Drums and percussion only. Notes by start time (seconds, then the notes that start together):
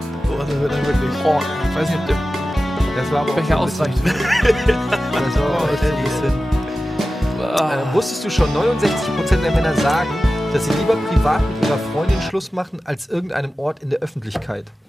0.01 closed hi-hat
0.24 kick, closed hi-hat
0.48 snare
0.71 snare
0.83 snare
0.94 kick, closed hi-hat
1.18 closed hi-hat
1.41 cross-stick, closed hi-hat
1.64 kick, closed hi-hat
1.87 closed hi-hat
2.10 kick, closed hi-hat
2.34 cross-stick, closed hi-hat
2.57 kick, closed hi-hat
2.80 kick, closed hi-hat
3.04 closed hi-hat
3.27 cross-stick, closed hi-hat
3.50 kick, closed hi-hat
3.74 closed hi-hat
3.97 kick, closed hi-hat
4.20 cross-stick, closed hi-hat
4.43 kick, closed hi-hat
4.66 kick, closed hi-hat
4.90 closed hi-hat
5.13 cross-stick, closed hi-hat
5.36 kick, closed hi-hat
5.59 closed hi-hat
5.82 kick, closed hi-hat
6.05 cross-stick, closed hi-hat
6.29 kick, closed hi-hat
6.52 kick, closed hi-hat
6.76 closed hi-hat
6.99 snare, closed hi-hat
7.22 kick, closed hi-hat
8.38 kick, crash
8.84 snare, open hi-hat
9.31 kick, open hi-hat
9.54 kick
9.77 snare, open hi-hat
10.24 kick, open hi-hat
10.70 snare, open hi-hat
11.16 kick, open hi-hat
11.39 kick
11.62 snare, open hi-hat
12.09 kick, crash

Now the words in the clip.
Oh, das wird einem wirklich. Oh, ey, ich weiß nicht, ob der Das war aber auch Becher so ein bisschen, ausreicht. Das war auch Oh, echt so ein bisschen. Ah. Äh, wusstest du schon, 69% der Männer sagen, dass sie lieber privat mit ihrer Freundin Schluss machen, als irgendeinem Ort in der Öffentlichkeit?